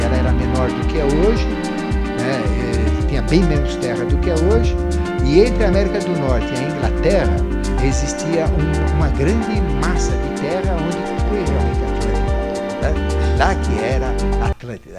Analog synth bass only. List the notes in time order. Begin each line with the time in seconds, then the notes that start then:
Already playing: D2
0.82 G1
2.73 D2
3.00 G1
4.10 D2
5.19 G1
6.97 G1
7.24 D2
7.38 G1
8.46 D2
9.55 G1
11.46 D2
11.74 G1
12.82 D2
13.91 G1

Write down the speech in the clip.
ela era menor do que é hoje, né? tinha bem menos terra do que é hoje. E entre a América do Norte e a Inglaterra, existia um, uma grande massa de terra onde foi realmente Atlântida lá, né? lá que era Atlântida.